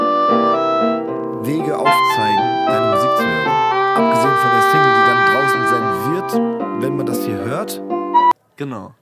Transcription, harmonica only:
Already playing: D5
0.55 E5
1.86 F5 A5 C6
2.13 A5
2.40 G5
2.69 E5
2.94 D5
3.21 C5
3.47 A4
3.72 G4
3.99 E4
4.25 G4
8.15 B5

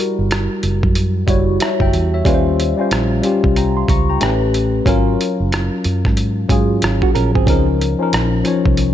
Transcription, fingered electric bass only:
0.19 G1
0.63 F#1
0.84 F#2
1.28 F#1
1.81 F#1
1.94 E2
2.26 D#2
2.92 A#1
3.45 C2
3.89 C#2
4.22 A1
4.87 G#1
5.40 F#1
5.85 F#2
6.06 G#2
6.50 G#2
6.83 G#1
7.16 A#1
7.36 G#1
7.48 C#2
8.13 A#1
8.66 C2

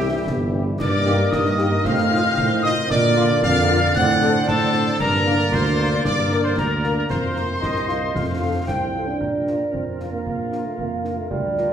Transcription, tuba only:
Already playing: C2
0.27 G1
0.79 G2
1.32 G2
1.84 A2
2.38 A2
2.90 A#2
3.42 F2
3.95 A2
4.48 A2
5.00 G2
5.52 D2
6.05 G2
6.57 D2
7.09 F2
7.62 C2
8.15 F2
8.67 C2
9.21 A#1
9.73 F2
10.25 A#1
10.79 F2
11.31 D2

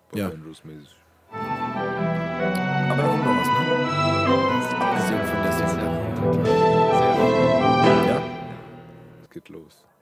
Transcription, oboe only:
1.33 A4
1.76 G4
1.98 E4
2.40 F#4
3.02 A4
3.23 B4
3.85 E5
4.27 C5
4.48 B4
4.80 G4
4.92 F#4
5.13 E4

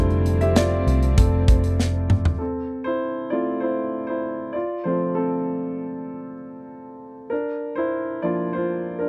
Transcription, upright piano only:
Already playing: D3 G3 A3 E4 F4 A4 C5 D5 E5
0.41 G4 E5
0.56 F4 D5
1.17 C4 A4
2.38 C4 A4
2.84 E4 C5
3.30 A3 C4 E4 F4 D5
3.60 E4 C5
4.07 E4 C5
4.53 F4 D5
4.84 F3 A3 C4 F4 C5
5.15 C4 A4
7.30 D4 A#4
7.75 E4 C5
8.22 F3 A#3 D4 F4 D5
8.53 F4 C5
8.99 D4 A#4

